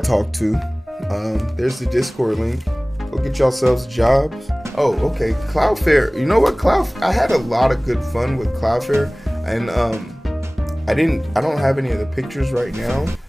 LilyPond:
<<
  \new Staff \with { instrumentName = "Soft synth lead" } { \time 4/4 \key ees \major \tempo 4 = 91 ees''16 r8 f''16 r16 ees''16 ees''16 r16 d''16 r8 c''16 r4 | d''16 r8 c''16 r16 c''16 ees''16 r16 ees''16 r8 f''16 r8 ees''16 r16 | d''16 r8 c''16 r16 c''16 ees''16 r16 ees''16 r8 c''16 r4 | d''16 r8 c''16 r16 c''16 ees''16 r16 ees''16 r8 f''16 r8 ees''16 r16 |
d''16 r8 c''16 r16 c''16 ees''16 r16 ees''16 r8 c''16 r4 | }
  \new Staff \with { instrumentName = "Synth pluck" } { \time 4/4 \key ees \major r1 | r8 <aes c' ees' aes'>8 r8 <aes c' ees' aes'>8 r8 <aes c' ees' aes'>8 r8 <aes c' ees' aes'>8 | r8 <aes c' ees' aes'>8 r8 <aes c' ees' bes'>8 r8 <aes c' ees' aes'>8 r8 <aes c' ees' aes'>8 | r8 <g bes ees' g'>8 r8 <g bes ees' g'>8 r8 <g bes ees' g'>8 r8 <g bes ees' bes'>8 |
r8 <g bes ees' g'>8 r8 <g bes ees' g'>8 r8 <g bes ees' f'>8 r8 <g bes ees' g'>8 | }
  \new Staff \with { instrumentName = "Steel-string acoustic guitar" } { \time 4/4 \key ees \major r1 | aes,8 aes8 c'8 aes8 c'8 aes8 c'8 ees'8 | aes,8 aes8 c'8 aes8 bes16 c'16 aes8 c'8 ees'8 | ees8 g8 bes8 g8 bes8 g8 bes8 ees'8 |
ees8 g8 aes16 bes16 g8 bes8 g8 bes8 ees'8 | }
  \new Staff \with { instrumentName = "808-style bass" } { \clef bass \time 4/4 \key ees \major ees,8. ees,8 r16 f,16 r16 ees,8 r4 ees,8 | aes,,8. aes,,8 r16 bes,,16 r16 aes,,8 r4 aes,,8 | aes,,8. aes,,8 r16 bes,,16 r16 aes,,8 r4 aes,,8 | ees,8. ees,8 r16 f,16 r16 ees,8 r4 ees,8 |
ees,8. ees,8 r16 f,16 r16 ees,8 r4 ees,8 | }
  \new DrumStaff \with { instrumentName = "Drums" } \drummode { \time 4/4 bd8. bd16 r4 bd8 sn16 bd16 <ss sn>4 | bd8. bd16 r8 <ss sn>8 bd8. bd16 <ss sn>8 bd8 | bd8. bd16 r4 bd8. bd16 <ss sn>4 | bd8. bd16 r8 <ss sn>8 bd8. bd16 <ss sn>8 bd16 sn16 |
bd8. bd16 r4 bd8. bd16 sn16 sn16 sn16 sn16 | }
>>